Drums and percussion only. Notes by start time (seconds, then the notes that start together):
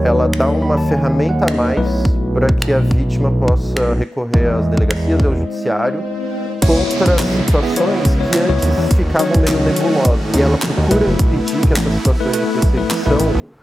0.33 finger snap
1.48 finger snap
2.05 kick
2.49 kick
2.62 finger snap
2.91 kick
3.48 kick
3.77 finger snap
4.34 kick
4.77 kick
4.91 finger snap
5.20 kick
6.62 kick, closed hi-hat, crash
6.91 closed hi-hat
7.06 kick, closed hi-hat
7.19 snare, clap, closed hi-hat
7.48 kick, closed hi-hat
7.76 closed hi-hat
8.05 kick, closed hi-hat
8.33 snare, clap, closed hi-hat
8.62 closed hi-hat
8.91 kick, closed hi-hat
9.19 closed hi-hat
9.34 kick, closed hi-hat
9.48 snare, clap, closed hi-hat
9.76 closed hi-hat
10.05 kick, closed hi-hat
10.34 closed hi-hat
10.62 snare, clap, closed hi-hat
10.91 closed hi-hat
11.19 kick, closed hi-hat
11.48 closed hi-hat
11.63 kick, closed hi-hat
11.76 snare, clap, closed hi-hat
12.05 kick, closed hi-hat
12.34 closed hi-hat
12.62 kick, closed hi-hat
12.91 snare, clap, closed hi-hat
13.20 closed hi-hat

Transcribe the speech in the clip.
ela dá uma ferramenta a mais para que a vítima possa recorrer às delegacias e ao judiciário contra situações que antes ficavam meio nebulosas. E ela procura impedir que essas situações de perseguição